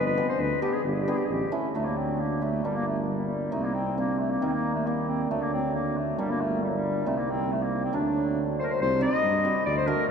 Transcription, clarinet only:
0.06 0.27 B4 medium
0.29 0.42 C5 medium
0.40 0.61 B4 medium
0.62 0.75 G4 medium
0.73 0.84 G#4 medium
0.84 0.95 G4 medium
0.94 1.03 G#4 medium
1.02 1.11 G4 medium
1.10 1.18 G#4 medium
1.17 1.27 G4 medium
1.25 1.34 G#4 medium
1.32 1.51 G4 medium
1.74 1.87 A3 medium
1.85 1.98 A#3 medium
1.97 2.21 C4 medium
2.20 2.44 A#3 medium
2.43 2.66 A3 medium
2.65 2.77 G3 medium
2.76 2.86 A#3 medium
2.87 3.03 A3 medium
3.03 3.10 A3 soft
3.09 3.54 G3 medium
3.53 3.66 A3 medium
3.64 3.76 A#3 medium
3.74 3.97 C4 medium
3.98 4.20 A#3 medium
4.19 4.32 A3 medium
4.31 4.43 A#3 medium
4.41 4.49 A#3 medium
4.41 4.46 C4 medium
4.47 4.52 C4 medium
4.52 4.73 A#3 medium
4.75 4.88 A3 medium
4.87 5.08 A#3 medium
5.08 5.29 C4 medium
5.30 5.44 A3 medium
5.42 5.52 A#3 medium
5.53 5.73 C4 medium
5.75 5.99 A#3 medium
5.97 6.18 A3 medium
6.19 6.29 G3 medium
6.30 6.42 A#3 medium
6.41 6.63 A3 medium
6.63 6.71 G3 medium
6.69 6.78 F#3 medium
6.77 7.08 G3 medium
7.07 7.20 A3 medium
7.18 7.32 A#3 medium
7.30 7.54 C4 medium
7.52 7.64 A3 medium
7.63 7.84 A#3 medium
7.85 7.96 C4 medium
7.95 8.43 D4 medium
8.60 8.72 A#4 medium
8.60 8.65 C5 medium
8.70 8.80 C5 medium
8.82 9.01 C5 loud
9.02 9.62 D#5 loud
9.66 9.76 D5 medium
9.77 9.89 C5 medium
9.87 10.08 A#4 medium

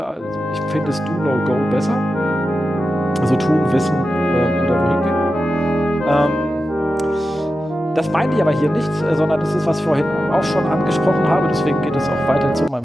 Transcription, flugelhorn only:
0.21 4.01 C4 soft
4.06 5.31 C#4 soft
5.34 5.84 D4 soft
6.01 6.61 D#4 soft
6.69 7.32 G4 soft
7.36 7.69 D#4 soft
7.70 8.02 F4 soft
10.00 11.86 C4 soft
11.90 12.55 C#4 soft
12.54 12.68 D4 soft

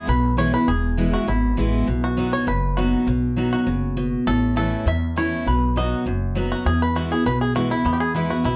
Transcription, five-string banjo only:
0.09 0.38 B4 medium
0.38 0.53 C#5 loud
0.54 0.69 B4 loud
0.68 1.10 G#4 medium
1.14 1.27 F#4 medium
1.28 1.56 E4 medium
2.04 2.31 F#4 medium
2.33 2.47 C#5 loud
2.48 2.79 B4 medium
2.77 3.05 F#4 medium
3.53 4.23 F#4 medium
4.27 4.56 A4 loud
4.57 4.88 A4 loud
4.88 5.17 E5 loud
5.18 5.45 C#5 loud
5.48 5.78 B4 medium
5.77 6.05 D#5 medium
6.52 6.65 F#4 medium
6.66 6.80 G#4 loud
6.82 6.96 B4 loud
6.96 7.12 F#4 loud
7.12 7.26 G#4 medium
7.26 7.40 B4 loud
7.41 7.55 G#4 medium
7.56 7.70 F#4 loud
7.71 7.93 E4 loud
7.86 8.56 B3 medium
7.93 8.00 G4 medium
8.00 8.15 G#4 loud
8.16 8.45 E4 medium
8.30 8.45 F#4 medium
8.45 8.56 E4 medium

